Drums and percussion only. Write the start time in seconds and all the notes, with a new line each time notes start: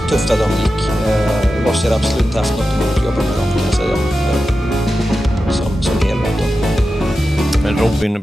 0.12 closed hi-hat
0.29 closed hi-hat
0.50 closed hi-hat
0.65 kick, cross-stick, closed hi-hat
0.89 closed hi-hat
1.05 closed hi-hat
1.28 closed hi-hat
1.42 kick, cross-stick, closed hi-hat
1.67 closed hi-hat
1.83 closed hi-hat
2.05 closed hi-hat
2.19 kick, cross-stick, closed hi-hat
2.44 closed hi-hat
2.59 closed hi-hat
2.81 closed hi-hat
2.96 kick, cross-stick, closed hi-hat
3.20 closed hi-hat
3.35 closed hi-hat
3.58 closed hi-hat
3.72 kick, cross-stick, closed hi-hat
3.95 closed hi-hat
4.11 closed hi-hat
4.33 closed hi-hat
4.47 kick, cross-stick, closed hi-hat
4.72 closed hi-hat
4.87 snare
4.99 snare
5.12 snare
5.25 kick, mid tom
5.37 floor tom
5.50 floor tom
5.63 closed hi-hat
5.85 closed hi-hat
6.00 kick, cross-stick, closed hi-hat
6.25 closed hi-hat
6.41 closed hi-hat
6.63 closed hi-hat
6.78 kick, cross-stick, closed hi-hat
7.01 open hi-hat
7.16 closed hi-hat
7.38 closed hi-hat
7.53 kick, cross-stick, closed hi-hat
7.77 closed hi-hat
7.93 closed hi-hat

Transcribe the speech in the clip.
tufft att de gick. Rossi hade absolut inte haft något emot att jobba med dem kan jag säga. Som, som helhet då. Men Robin